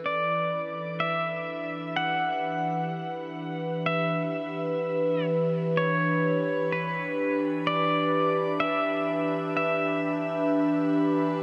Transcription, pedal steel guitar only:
X:1
M:4/4
L:1/16
Q:1/4=63
K:Em
V:1 name="Pedal steel guitar"
d4 e4 f8 | e6 z2 ^c4 B3 z | d4 e4 e8 |]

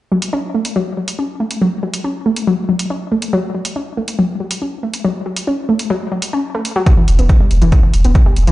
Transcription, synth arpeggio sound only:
X:1
M:4/4
L:1/16
Q:1/4=140
K:F#phr
V:1 name="Synth arpeggio sound" clef=bass
z F, z C z A, z F, z F, z C z A, z F, | z F, z C z A, z F, z F, z C z A, z F, | z F, z C z A, z F, z F, z C z A, z F, | z F, z C z A, z F, z F, z C z A, z F, |
z E, z B, z G, z E, z E, z B, z G, z E, |]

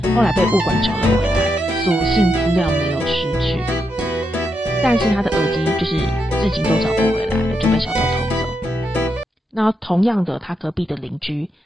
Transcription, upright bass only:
X:1
M:4/4
L:1/8
Q:"Swing" 1/4=182
K:Em
V:1 name="Upright bass" clef=bass
B,,,2 A,,,2 G,,,2 F,,,2 | E,,4 B,,,4 | E,,4 B,,,4 | E,,4 B,,,4 |
E,,4 B,,,4 | A,,,4 E,,,4 | E,,,4 B,,,4 |]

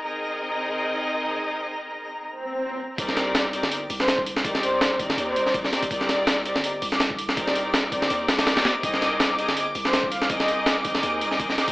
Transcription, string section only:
X:1
M:4/4
L:1/16
Q:"Swing 16ths" 1/4=164
K:Cm
V:1 name="String section"
[CEABe]16- | [CEABe]8 z8 | [CEGBd]6 [CEGBd]2 [CEGBd] z6 z | [CEGBd]6 [CEGBd]8 [CEGBd]2 |
[CEGBd]6 [CEGBd]2 [CEGBd] z6 z | [CEGBd]6 [CEGBd]4- [CEGBd] [CEGBd]4- [CEGBd] | [CEABe]6 [CEABe]2 [CEABe] z6 z | [CEABe]6 [CEABe]8 [CEABe]2 |]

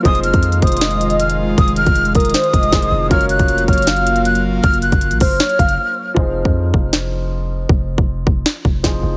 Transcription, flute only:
X:1
M:4/4
L:1/8
Q:1/4=157
K:Fphr
V:1 name="Flute"
e' f'2 e'3 f' z | e' f'2 e'4- e' | f' g'2 f'3 g' z | f' g'2 f'4- f' |
z8 | z8 |]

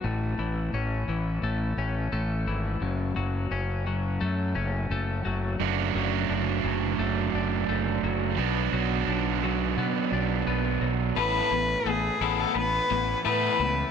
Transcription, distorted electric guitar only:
X:1
M:4/4
L:1/8
Q:1/4=86
K:A
V:1 name="Distorted electric guitar"
z8 | z8 | [F,A,DF]8 | [B,,F,B,DF]8 |
z8 |]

